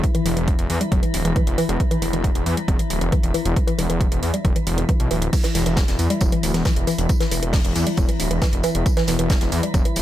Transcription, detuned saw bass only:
0.26 E1
0.37 E1
0.59 E1
0.70 E2
0.92 E1
1.14 D1
1.25 E1
1.47 E1
1.69 E1
2.02 E1
2.13 E1
2.35 E1
2.46 E2
2.68 E1
2.90 D1
3.01 E1
3.23 E1
3.45 E1
3.78 E1
3.89 E1
4.11 E1
4.22 E2
4.45 E1
4.67 E1
5.00 B1
5.11 D1
5.55 E1
5.66 E1
5.88 E1
5.99 E2
6.21 E1
6.43 D1
6.54 E1
6.76 E1
6.98 E1
7.31 E1
7.43 E1
7.65 E1
7.76 E2
7.98 E1
8.20 D1
8.31 E1
8.53 E1
8.75 E1
9.08 E1
9.19 E1
9.41 E1
9.52 E2
9.74 E1
9.96 D1

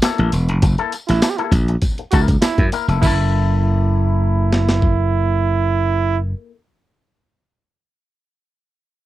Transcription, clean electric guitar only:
0.04 A#3 E4 A4
0.33 muted clean electric guitar stroke
0.49 muted clean electric guitar stroke
0.63 muted clean electric guitar stroke
0.79 A#3 E4 A4
0.94 muted clean electric guitar stroke
1.09 muted clean electric guitar stroke
1.23 muted clean electric guitar stroke
1.39 A#3 E4 A4
1.53 muted clean electric guitar stroke
1.69 muted clean electric guitar stroke
1.99 muted clean electric guitar stroke
2.13 A#3 E4 A#4
2.42 muted clean electric guitar stroke
2.58 muted clean electric guitar stroke
2.73 A#3 E4 A#4
2.89 A#3 E4 A4
3.01 A#3 E4
3.06 A4

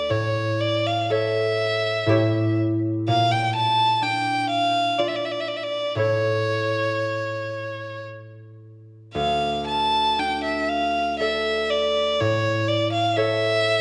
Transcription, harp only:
Already playing: D2 D4 F4 A4 D5
0.10 A2
1.10 A4 C#5
2.06 A2 E4 G4 C#5
3.08 A#2
4.02 D4
4.99 F4 D5
5.95 A2 E4 A4 C#5
9.15 D2
10.18 D4
11.20 A4 D5
12.20 A2
13.17 A4 C#5

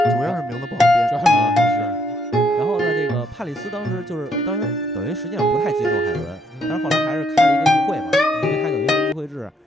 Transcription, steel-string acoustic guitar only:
Already playing: D4 F4
0.05 A#2
0.52 F4
0.79 A#2
1.28 D4
1.56 A#2
2.33 A#2 G#4
2.79 F4
3.09 A#2
3.56 F4
3.85 A#2
4.31 D4
4.62 A#2
5.39 A#2 G#4
5.84 F4
6.15 D#3
6.61 D#4
6.90 D#3
7.37 C#4
7.66 D#3
8.43 D#3 G4
8.90 D#4

